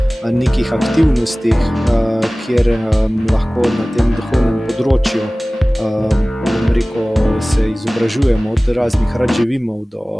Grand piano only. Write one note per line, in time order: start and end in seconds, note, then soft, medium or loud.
0.33 0.38 C2 soft
0.47 0.99 C2 medium
1.52 1.84 E1 loud
3.15 3.20 E1 soft
3.29 3.61 E1 loud
3.99 4.31 G#1 medium
4.34 4.66 A1 loud
5.98 6.03 C2 soft
6.12 6.64 C2 medium
7.16 7.49 E1 loud
8.80 8.85 E1 soft
8.94 9.26 E1 medium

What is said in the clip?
nekih aktivnosti, uh, kjer um, lahko na tem duhovnem področju uh, um, bom rekel, se izobražujemo od raznih radževimov do,